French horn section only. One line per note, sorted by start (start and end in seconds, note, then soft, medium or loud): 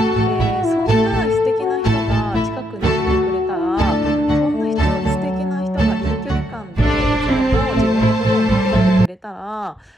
0.00 0.64 F#4 medium
0.64 0.89 E4 medium
0.88 1.60 A4 medium
1.60 1.85 F#4 medium
1.87 2.21 E4 medium
2.35 2.58 E4 medium
2.83 3.52 F#4 medium
3.54 3.79 E4 medium
3.80 4.54 D4 medium
4.53 4.78 A3 soft
4.80 6.54 F#3 medium
6.80 6.96 A4 soft
6.80 6.97 E5 soft
7.77 7.94 A4 soft
7.77 7.94 E5 medium
8.73 8.91 A4 soft
8.73 8.91 E5 soft